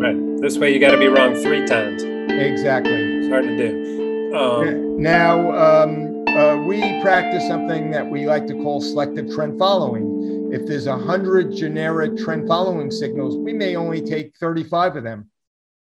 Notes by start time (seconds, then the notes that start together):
Already playing: D4 E4
0.00 A3
0.27 A4
0.43 A3
0.55 A3 D4
0.84 D4 A4
0.89 D5
0.99 A3
1.16 D5
1.27 A4
1.41 A3 G4
1.55 F4
1.70 A4
1.85 A3
1.98 A4
2.27 A3 D4 G4
2.43 A4
2.56 A3
2.84 D4 A4
3.01 A3
3.13 D4
3.29 A4
3.42 A3
3.57 A4
3.85 A3
3.98 A4
4.27 A3
4.42 A4
4.55 A3 D4
4.84 A4
4.99 A3
5.13 A3 D4 F5
5.28 A4
5.41 A3
5.56 A3
5.69 A4
5.86 A3
6.14 A4
6.27 A3 D4 A5
6.44 A4
6.71 A3
6.82 A4 G5
7.13 A3 F5
7.30 A4
7.43 A3 D4
7.72 A3 A4
7.88 A3
8.18 A4
8.30 A3
8.44 A4
8.59 D4
8.73 A3
8.85 A4
9.14 A3
9.29 A4
9.43 A3
9.72 G3 A3
9.87 A4
10.01 D4
10.16 A3
10.30 A4
10.46 A3
10.74 A4
10.86 G3 A3
11.03 G4
11.32 A3
11.45 G4
11.73 A3
11.88 A4
12.01 A3 A#3
12.29 F3 A4
12.46 A3
12.74 A4
12.88 A3
13.03 A4
13.15 D4
13.33 A3
13.45 A4
13.75 A3
13.89 A4
14.04 A3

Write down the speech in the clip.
Right. This way, you got to be wrong three times. Exactly. It's hard to do. Um, now, um, uh, we practice something that we like to call selective trend following. If there's a hundred generic trend following signals, we may only take 35 of them.